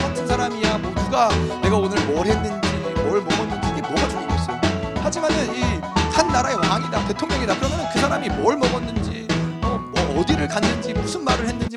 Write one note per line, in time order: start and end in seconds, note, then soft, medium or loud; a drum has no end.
0.00 0.28 E2 medium
0.00 0.16 E3 medium
0.00 0.16 G#3 medium
0.00 0.16 B3 loud
0.00 0.16 E4 loud
0.00 0.15 C#5 medium
0.16 0.30 B3 medium
0.16 0.29 E4 medium
0.16 0.29 B4 medium
0.16 0.25 E5 medium
0.16 0.25 G#5 medium
0.16 0.25 B5 medium
0.16 muted upright bass stroke medium
0.16 closed hi-hat medium
0.29 0.42 G#1 loud
0.29 0.94 B2 medium
0.29 0.49 G#4 loud
0.29 0.42 E5 medium
0.29 0.42 G#5 medium
0.29 0.42 B5 loud
0.29 kick loud
0.29 closed hi-hat medium
0.50 0.58 E5 medium
0.50 0.58 G#5 medium
0.50 0.58 B5 medium
0.50 muted upright bass stroke medium
0.50 closed hi-hat medium
0.63 0.76 B1 loud
0.63 0.82 E3 medium
0.63 0.83 G#3 medium
0.63 0.83 B3 medium
0.63 0.82 E4 medium
0.63 0.75 E5 loud
0.63 0.76 G#5 medium
0.63 0.76 B5 loud
0.63 snare loud
0.63 closed hi-hat medium
0.83 0.97 B3 soft
0.83 0.96 E4 medium
0.83 0.91 E5 medium
0.83 0.91 G#5 medium
0.83 0.91 C#6 loud
0.83 muted upright bass stroke medium
0.83 kick medium
0.83 closed hi-hat medium
0.96 1.10 B1 loud
0.96 1.61 B2 medium
0.96 1.08 D#5 loud
0.96 1.09 F#5 loud
0.96 1.09 B5 loud
0.96 kick loud
0.96 closed hi-hat medium
1.16 1.24 D#5 medium
1.16 1.24 F#5 medium
1.16 1.25 B5 loud
1.16 closed hi-hat medium
1.30 1.43 E2 medium
1.30 1.49 D#3 medium
1.30 1.50 A3 loud
1.30 1.50 B3 medium
1.30 1.49 F#4 loud
1.30 1.42 D#5 medium
1.30 1.42 F#5 medium
1.30 1.42 B5 medium
1.30 snare loud
1.30 closed hi-hat medium
1.50 1.64 B3 soft
1.50 1.62 F#4 medium
1.50 1.58 D#5 loud
1.50 1.58 F#5 medium
1.50 1.58 B5 loud
1.50 muted upright bass stroke medium
1.50 closed hi-hat medium
1.62 1.76 F#2 medium
1.62 2.27 F#2 medium
1.62 1.75 D#5 medium
1.62 1.75 F#5 medium
1.62 1.75 B5 loud
1.62 1.95 C#6 medium
1.62 kick loud
1.62 closed hi-hat medium
1.83 1.91 D#5 medium
1.83 1.91 F#5 medium
1.83 1.91 B5 medium
1.83 muted upright bass stroke medium
1.83 closed hi-hat medium
1.95 2.10 G#2 medium
1.95 2.15 D#3 medium
1.95 2.16 A3 medium
1.95 2.16 B3 loud
1.95 2.16 F#4 loud
1.95 2.08 D#5 medium
1.95 2.08 F#5 medium
1.95 2.08 G#5 medium
1.95 2.16 B5 medium
1.95 snare loud
1.95 closed hi-hat medium
2.16 2.30 B3 medium
2.16 2.29 F#4 medium
2.16 2.24 D#5 medium
2.16 2.24 F#5 medium
2.16 2.29 G#5 medium
2.16 2.24 A5 medium
2.16 muted upright bass stroke medium
2.16 kick medium
2.16 closed hi-hat medium
2.28 2.43 E1 medium
2.28 2.94 E2 medium
2.28 2.41 E5 medium
2.28 2.49 F#5 loud
2.28 2.41 G#5 medium
2.28 2.41 B5 loud
2.28 kick loud
2.28 closed hi-hat medium
2.49 2.57 E5 medium
2.49 2.63 E5 medium
2.49 2.58 G#5 medium
2.49 2.58 C#6 medium
2.49 closed hi-hat medium
2.62 2.76 E1 medium
2.62 2.83 E3 medium
2.62 2.83 G#3 medium
2.62 2.83 B3 medium
2.62 2.82 E4 loud
2.62 2.83 C#5 medium
2.62 2.75 E5 medium
2.62 2.75 G#5 medium
2.62 2.75 B5 medium
2.62 snare loud
2.62 closed hi-hat medium
2.83 2.97 B3 medium
2.83 2.96 E4 medium
2.83 2.95 B4 medium
2.83 2.91 E5 medium
2.83 2.91 G#5 medium
2.83 2.91 C#6 medium
2.83 closed hi-hat medium
2.95 3.09 G#1 medium
2.95 3.60 B2 medium
2.95 3.16 B4 loud
2.95 3.08 E5 medium
2.95 3.08 G#5 medium
2.95 3.08 B5 loud
2.95 kick loud
2.95 closed hi-hat medium
3.15 3.24 E5 medium
3.15 3.24 G#5 medium
3.15 3.24 B5 medium
3.15 closed hi-hat medium
3.26 3.42 G#1 medium
3.26 3.49 E3 medium
3.26 3.49 G#3 medium
3.26 3.41 E5 medium
3.26 3.29 G5 medium
3.26 3.41 G#5 medium
3.26 3.42 B5 medium
3.26 snare loud
3.26 closed hi-hat loud
3.31 3.49 B3 medium
3.31 3.48 E4 medium
3.31 3.50 G#5 loud
3.49 3.63 B3 soft
3.49 3.62 E4 medium
3.49 3.57 E5 medium
3.49 3.63 F#5 medium
3.49 3.58 G#5 medium
3.49 3.58 C#6 medium
3.49 kick medium
3.49 closed hi-hat medium
3.60 3.76 A1 loud
3.60 4.27 A2 medium
3.60 3.75 E5 loud
3.60 3.62 G5 medium
3.60 3.75 A5 medium
3.60 3.75 C#6 loud
3.60 kick loud
3.60 closed hi-hat medium
3.64 3.83 G#5 loud
3.83 3.91 E5 medium
3.83 3.96 F#5 medium
3.83 3.91 A5 medium
3.83 3.91 C#6 medium
3.83 closed hi-hat medium
3.92 4.15 E3 medium
3.92 4.08 E5 medium
3.92 3.95 G5 medium
3.92 4.08 A5 medium
3.92 4.08 C#6 medium
3.96 4.09 C#2 loud
3.96 4.16 A3 medium
3.96 4.16 C#4 loud
3.96 4.15 E4 loud
3.96 4.16 G#5 loud
3.96 snare loud
3.96 closed hi-hat medium
4.15 4.30 C#4 soft
4.15 4.29 E4 medium
4.15 4.24 E5 medium
4.15 4.29 F#5 medium
4.15 4.24 A5 medium
4.15 4.24 C#6 medium
4.15 muted upright bass stroke medium
4.15 closed hi-hat medium
4.28 4.42 E2 medium
4.28 4.94 E2 medium
4.28 4.41 E5 loud
4.28 4.50 G#5 medium
4.28 4.41 A5 medium
4.28 4.41 C#6 loud
4.28 kick loud
4.28 closed hi-hat medium
4.48 4.57 E5 medium
4.48 4.62 F#5 medium
4.48 4.57 A5 medium
4.48 4.57 C#6 medium
4.48 muted upright bass stroke medium
4.48 closed hi-hat medium
4.62 4.76 F#2 medium
4.62 4.95 E3 medium
4.62 4.95 A3 medium
4.62 4.95 C#4 medium
4.62 4.96 E4 loud
4.62 4.75 E5 medium
4.62 4.95 E5 loud
4.62 4.75 A5 medium
4.62 4.75 C#6 medium
4.62 snare loud
4.62 closed hi-hat medium
4.83 4.91 E5 medium
4.83 4.91 A5 medium
4.83 4.91 C#6 medium
4.83 kick medium
4.83 closed hi-hat medium
4.96 5.09 B1 loud
4.96 5.61 B2 medium
4.96 5.08 D#5 medium
4.96 5.08 F#5 medium
4.96 5.08 B5 loud
4.96 kick loud
4.96 closed hi-hat medium
5.16 5.24 D#5 medium
5.16 5.24 F#5 medium
5.16 5.24 B5 loud
5.16 closed hi-hat medium
5.29 5.42 B1 loud
5.29 5.49 D#3 medium
5.29 5.49 A3 medium
5.29 5.50 B3 medium
5.29 5.48 F#4 medium
5.29 5.41 D#5 medium
5.29 5.41 F#5 medium
5.29 5.42 B5 medium
5.29 snare loud
5.29 closed hi-hat medium
5.48 5.63 B3 soft
5.48 5.62 F#4 medium
5.48 5.57 D#5 medium
5.48 5.57 F#5 medium
5.48 5.57 C#6 loud
5.48 closed hi-hat medium
5.62 5.76 D#2 loud
5.62 6.27 F#2 medium
5.62 5.74 D#5 loud
5.62 5.74 F#5 loud
5.62 5.75 B5 loud
5.62 kick loud
5.62 closed hi-hat medium
5.82 5.91 D#5 medium
5.82 5.91 F#5 medium
5.82 5.91 B5 loud
5.82 muted upright bass stroke medium
5.82 closed hi-hat medium
5.92 6.08 D#2 medium
5.92 5.94 C#6 medium
5.96 6.16 D#3 medium
5.96 6.16 A3 medium
5.96 6.16 B3 medium
5.96 6.14 F#4 medium
5.96 6.08 D#5 medium
5.96 6.08 F#5 medium
5.96 6.13 A5 medium
5.96 6.08 B5 medium
5.96 6.14 D6 medium
5.96 snare loud
5.96 closed hi-hat medium
6.15 6.29 B3 soft
6.15 6.29 F#4 medium
6.15 6.24 D#5 medium
6.15 6.24 F#5 medium
6.15 6.28 A5 medium
6.15 6.24 B5 medium
6.15 6.29 D6 medium
6.15 muted upright bass stroke medium
6.15 kick medium
6.15 closed hi-hat medium
6.28 6.42 E1 loud
6.28 6.94 E2 medium
6.28 6.41 E5 loud
6.28 6.41 G#5 medium
6.28 6.47 B5 medium
6.28 6.41 B5 loud
6.28 6.47 E6 medium
6.28 kick loud
6.28 closed hi-hat medium
6.48 6.57 E5 medium
6.48 6.58 G#5 medium
6.48 6.61 B5 medium
6.48 6.58 B5 medium
6.48 6.60 E6 medium
6.48 muted upright bass stroke medium
6.48 closed hi-hat medium
6.58 6.61 D#6 medium
6.62 6.75 A1 medium
6.62 6.94 E3 medium
6.62 6.95 G#3 loud
6.62 6.95 B3 medium
6.62 6.95 E4 loud
6.62 6.75 E5 medium
6.62 6.75 G#5 medium
6.62 6.75 B5 medium
6.62 7.59 E6 loud
6.62 snare loud
6.62 closed hi-hat medium
6.82 6.91 E5 medium
6.82 6.91 G#5 medium
6.82 6.91 B5 medium
6.82 muted upright bass stroke medium
6.82 closed hi-hat medium
6.96 7.09 B1 medium
6.96 7.60 B2 medium
6.96 7.08 E5 medium
6.96 7.08 G#5 medium
6.96 7.08 B5 loud
6.96 kick loud
6.96 snare medium
7.16 7.24 E5 medium
7.16 7.24 G#5 medium
7.16 7.24 B5 loud
7.16 muted upright bass stroke medium
7.29 7.42 C#2 medium
7.29 7.49 E3 medium
7.29 7.49 G#3 medium
7.29 7.49 B3 medium
7.29 7.48 E4 loud
7.29 7.41 E5 medium
7.29 7.41 G#5 medium
7.29 7.42 B5 medium
7.29 snare loud
7.49 7.63 B3 medium
7.49 7.62 E4 medium
7.49 7.57 E5 medium
7.49 7.57 G#5 medium
7.49 7.57 C#6 loud
7.49 snare loud
7.63 7.76 E1 loud
7.63 8.27 E2 medium
7.63 kick loud
7.63 crash loud
7.78 7.80 G5 medium
7.83 7.94 E5 medium
7.83 7.94 G#5 medium
7.83 muted upright bass stroke medium
7.95 8.09 E1 medium
7.95 8.15 E3 medium
7.95 8.16 G#3 medium
7.95 8.16 B3 loud
7.95 8.16 E4 loud
7.95 8.14 E5 medium
7.95 8.15 G#5 medium
7.95 snare loud
8.16 8.30 B3 medium
8.16 8.29 E4 medium
8.16 8.27 D5 medium
8.16 8.28 F#5 medium
8.29 8.42 G#1 loud
8.29 8.94 B2 medium
8.29 8.48 D5 medium
8.29 8.49 F#5 medium
8.29 kick loud
8.29 open hi-hat soft
8.49 9.46 E5 medium
8.49 muted upright bass stroke medium
8.63 8.76 B1 medium
8.63 8.82 E3 medium
8.63 8.83 G#3 medium
8.63 8.83 B3 medium
8.63 8.82 E4 medium
8.63 snare loud
8.63 open hi-hat medium
8.83 8.96 B3 soft
8.83 8.95 E4 medium
8.83 muted upright bass stroke medium
8.83 kick medium
8.96 9.09 E1 loud
8.96 9.60 E2 medium
8.96 kick loud
8.96 open hi-hat medium
9.16 muted upright bass stroke medium
9.29 9.42 A1 loud
9.29 9.48 E3 medium
9.29 9.49 G#3 loud
9.29 9.49 B3 loud
9.29 9.48 E4 loud
9.29 snare loud
9.29 open hi-hat medium
9.50 9.63 B3 soft
9.50 9.62 E4 medium
9.50 muted upright bass stroke medium
9.62 9.76 B1 loud
9.62 10.27 B2 medium
9.62 9.95 C#6 loud
9.62 kick loud
9.62 open hi-hat medium
9.83 muted upright bass stroke medium
9.96 10.09 C#2 loud
9.96 10.15 E3 medium
9.96 10.15 G#3 medium
9.96 10.16 B3 medium
9.96 10.14 E4 medium
9.96 10.16 B5 medium
9.96 snare loud
9.96 open hi-hat medium
10.15 10.29 B3 medium
10.15 10.28 E4 medium
10.15 10.29 G#5 medium
10.15 kick medium
10.29 10.42 E1 loud
10.29 10.93 E2 medium
10.29 10.49 F#5 medium
10.29 kick loud
10.29 open hi-hat soft
10.49 10.62 E5 medium
10.49 muted upright bass stroke medium
10.62 10.75 E1 loud
10.62 10.81 E3 medium
10.62 10.82 G#3 medium
10.62 10.82 B3 medium
10.62 10.81 E4 loud
10.62 10.82 C#5 medium
10.62 snare loud
10.82 10.96 B3 medium
10.82 10.95 E4 medium
10.82 10.95 B4 medium
10.82 muted upright bass stroke medium
10.95 11.08 G#1 medium
10.95 11.59 B2 medium
10.95 11.15 G#4 loud
10.95 kick loud
10.95 open hi-hat soft
11.15 muted upright bass stroke medium
11.28 11.41 C#2 medium
11.28 11.48 E3 medium
11.28 11.48 G#3 medium
11.28 11.48 B3 medium
11.28 11.47 E4 loud
11.28 snare loud
11.28 open hi-hat medium
11.48 11.62 B3 soft
11.48 11.61 E4 medium
11.48 muted upright bass stroke medium
11.48 kick medium
11.62 11.69 B1 loud
11.62 11.69 B2 medium
11.62 kick loud
11.62 open hi-hat medium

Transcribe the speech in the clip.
같은 사람이야 뭐 누가 내가 오늘 뭘 했는지 뭘 먹었는지 이게 뭐가 중요겠어요. 하지만은 이한 나라의 왕이다 대통령이다 그러면은 그 사람이 뭘 먹었는지 어, 뭐 어디를 갔는지 무슨 말을 했는지